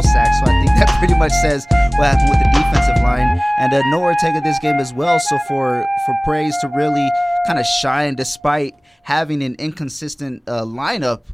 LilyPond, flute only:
\new Staff \with { instrumentName = "Flute" } { \time 4/4 \key f \minor \tempo 4 = 144 aes''4 bes''8 aes''4 g''8 f''8 r8 | f''8 aes''8 g''4. f''4 aes''8 | aes''4 bes''8 aes''4 g''8 f''8 r8 | f''8 aes''8 g''2~ g''8 f''8 |
f''2. r4 | r1 | }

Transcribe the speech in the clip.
sacks, so I think that pretty much says what happened with the defensive line. And uh, no Ortega this game as well. So for for praise to really kind of shine, despite having an inconsistent uh, lineup